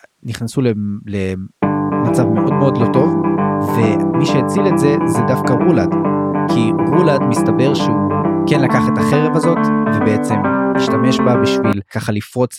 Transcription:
1.63 G2 D3
1.92 G2 D3
2.06 G2 E3
2.36 G2 E3
2.51 G2 D3
2.80 G2 D3
2.94 G2 E3
3.24 G2 E3
3.38 G2 D3
3.68 G2 D3
3.82 G2 E3
4.14 G2 E3
4.28 G2 D3
4.57 G2 D3
4.70 G2 E3
5.01 G2 E3
5.15 G2 D3
5.44 G2 D3
5.60 G2 E3
5.91 G2 E3
6.05 G2 D3
6.34 G2 D3
6.49 G2 E3
6.79 G2 E3
6.92 G2 D3
7.20 G2 D3
7.36 G2 E3
7.66 G2 E3
7.79 G2 D3
8.10 G2 D3
8.24 G2 E3
8.54 G2 E3
8.69 D3 A3
8.99 D3 A3
9.13 D3 B3
9.43 D3 B3
9.56 D3 A3
9.86 D3 A3
10.01 D3 B3
10.30 D3 B3
10.44 C3 G3
10.75 C3 G3
10.88 C3 A3
11.19 C3 A3
11.34 C3 G3
11.64 C3 G3

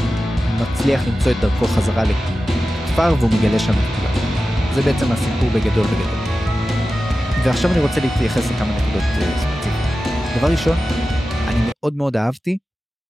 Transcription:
Already playing: A1 A2 E3 A3 E4 A4 E5
0.17 crash
0.37 B0 B1 F#2 B2 D#4 F#4 B4 F#5, kick, tambourine, crash
0.58 tambourine, crash
0.78 F#1 F#2 C#3 F#3, snare, tambourine, crash
1.00 B0 B1 F#2, tambourine, crash
1.21 B0 B1 F#2 B2, kick, crash
1.42 kick, tambourine, crash
1.54 snare
1.63 F1 F2 C3 F3 F4 C5 F5, snare, tambourine, crash
1.84 crash
2.05 B0 B1 F#2 B2 D#4 F#4 B4 F#5, kick, tambourine, crash
2.26 B0 B1 F#2, tambourine, crash
2.47 E1 E2 B2 E3 E4 B4 E5, snare, tambourine, crash
2.68 tambourine, crash
2.89 B0 B1 F#2 B2 D#4 F#4 B4 F#5, kick, crash
3.10 B0 B1 F#2, kick, tambourine, crash
3.22 snare
3.31 A1 A2 E3 A3 E4 A4 E5, snare, tambourine, crash
3.52 crash
3.73 B0 B1 F#2 B2 D#4 F#4 B4 F#5, kick, tambourine, crash
3.94 tambourine, crash
4.14 F#1 F#2 C#3 F#3, snare, tambourine, crash
4.35 A1 A2 E3 A3, tambourine, crash
4.56 E2 B2 E3, kick, high tom, tambourine
4.77 F#1 F#2 C#3 F#3 F#4 C#5 F#5, snare, tambourine
4.89 mid tom
4.98 snare, tambourine
5.20 B0 B1 F#2 B2, snare, tambourine
5.31 floor tom
5.41 A1 A2 E3, kick, ride
5.62 A1 A2 E3 B4, kick, ride
5.83 A1 A2 F#3 C#5, snare, ride
6.04 A1 A2 F#3 D#5, kick, ride
6.25 E1 A2 E3 C#5, ride
6.46 A1 A2 E3 E5, kick, ride
6.68 A1 A2 F#3, snare, ride
6.89 A1 A2 F#3 D#5, ride
7.10 B0 B1 F#2, kick, ride
7.31 B1 F#2 D#5, kick, ride
7.52 B0 B1 G#2 G#5, snare, ride
7.73 B0 B1 G#2 F#5, kick, ride
7.94 B0 B1 F#2, ride
8.15 A1 B1 F#2, kick, ride
8.37 B1 G#2, snare, ride
8.58 C#1 B1 G#2, ride
8.78 D1 D2 A2, kick, ride
8.99 D1 D2 A2 G#5, kick, ride
9.20 D1 D2 B2 F#5, snare, ride
9.41 D2 B2 D5, kick, ride
9.58 D5
9.62 A1 D2 A2 F#5, ride
9.84 D1 D2 A2, kick, ride
9.88 G#5
9.94 A5
10.03 D1 D2 B2, snare, ride
10.25 D1 D2 B2 G#5, ride
10.45 D1 D2 A2 F#5, kick, ride
10.68 D2 A2, kick, ride
10.76 F#5
10.89 D1 D2 B2, snare, ride
11.08 D1 D2 B2 F#5, kick, ride
11.29 D1 D2 A2 D5, ride
11.51 B1 D2 A2, kick, ride

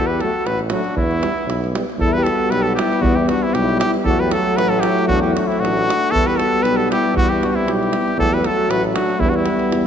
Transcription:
Already playing: E2 F#4
0.07 B4
0.11 G4
0.20 F#3 A3 F#4 A4, davul high
0.46 A1 F#4 B4, davul high
0.59 davul high
0.70 F#3 A3 F#4, davul high
0.75 D4
0.84 davul high
0.96 E2 E4, davul low
1.01 B3
1.11 davul high
1.22 G3 B3, davul high
1.38 davul high
1.47 B1, davul high
1.64 davul high
1.73 G3 B3, davul high
1.90 davul high
1.98 E2 G3 A4, davul low
2.02 B3 E4
2.13 B4
2.18 G4
2.23 A4, davul high
2.30 F#4
2.49 B1 B4, davul high
2.56 G4
2.62 A4
2.67 F#4, davul high
2.75 G4, davul high
2.80 E4
2.93 davul high
3.01 E2 F#4, davul low
3.05 B3
3.15 E4 G4
3.28 D4 F#4, davul high
3.43 C4 E4
3.53 B1 G4, davul high
3.58 E4
3.69 davul high
3.80 G4, davul high
3.85 E4
3.94 davul high
4.05 E2 F#3 A3 F#4 A4, davul low
4.20 G4 B4
4.32 F#4 A4, davul high
4.57 A1 F#4 B4, davul high
4.69 A4, davul high
4.74 F#4
4.80 G4, davul high
4.86 E4
4.99 davul high
5.07 E2 D4 F#4, davul low
5.21 E4 G4, davul high
5.33 D4 F#4, davul high
5.47 C4 E4
5.52 davul high
5.60 A1 D4 F#4
5.65 davul high
5.78 davul high
5.90 davul high
6.04 davul high
6.11 E2 G3 B3 E4 A4
6.15 davul low
6.26 G4 B4
6.37 F#4 A4, davul high
6.62 B1 G4 B4, davul high
6.77 F#4 A4, davul high
6.91 E4 G4, davul high
7.06 davul high
7.14 E2 F#4, davul low
7.20 B3
7.29 E4 G4
7.43 D4 E4 F#4 G4, davul high
7.48 D4 F#4
7.55 C4 E4
7.66 B1 E4 G4, davul high
7.83 davul high
7.93 davul high
8.08 davul high
8.17 E2 F#3 A3 F#4 A4, davul low
8.31 G4 B4
8.42 F#4 A4, davul high
8.68 A1 F#4 B4, davul high
8.84 davul high
8.95 D4 F#4, davul high
9.10 davul high
9.18 E2 G3 B3 E4, davul low
9.26 D4 F#4
9.33 B3 E4, davul high
9.46 davul high
9.59 davul high
9.70 E2, davul high

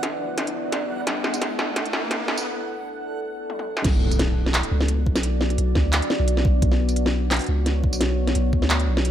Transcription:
Already playing: B3 D4 E4 D5 F#5, riser
0.03 B1, kick, snare, closed hi-hat
0.21 D2
0.38 kick, snare, closed hi-hat
0.47 closed hi-hat
0.65 B1
0.72 kick, snare, closed hi-hat
1.07 B1 A4, kick, snare, closed hi-hat
1.24 snare
1.34 closed hi-hat, tambourine
1.42 kick, snare, closed hi-hat
1.59 snare
1.76 kick, snare, closed hi-hat
1.86 closed hi-hat
1.93 C#2, snare
2.11 kick, snare, closed hi-hat
2.28 B1, snare
2.37 tambourine
3.50 high tom
3.59 high tom
3.77 snare
3.84 B1 B3 D4 F#4 D5, kick, snare, closed hi-hat, crash, impact
4.11 closed hi-hat, tambourine
4.19 snare, closed hi-hat
4.46 snare
4.54 clap, closed hi-hat
4.63 closed hi-hat
4.72 C#2
4.81 snare
4.88 closed hi-hat
5.06 B1, kick
5.16 snare, tambourine
5.23 closed hi-hat
5.41 snare
5.50 closed hi-hat
5.58 B1, closed hi-hat
5.75 D2, kick, snare
5.93 clap, closed hi-hat
6.02 closed hi-hat
6.10 snare
6.20 B1
6.28 closed hi-hat
6.37 snare
6.45 kick
6.62 B1 C#5, kick, closed hi-hat
6.72 snare
6.89 closed hi-hat, tambourine
6.96 closed hi-hat
7.06 snare
7.31 clap, snare, closed hi-hat
7.34 closed hi-hat
7.36 closed hi-hat
7.39 closed hi-hat
7.41 closed hi-hat
7.44 closed hi-hat
7.46 C#2, closed hi-hat
7.66 snare, closed hi-hat
7.83 B1, kick
7.93 tambourine
8.01 snare, closed hi-hat
8.27 snare, closed hi-hat
8.35 B1, closed hi-hat
8.53 D2, kick
8.62 snare
8.70 clap, closed hi-hat
8.80 closed hi-hat
8.88 B1
8.97 snare
9.05 closed hi-hat

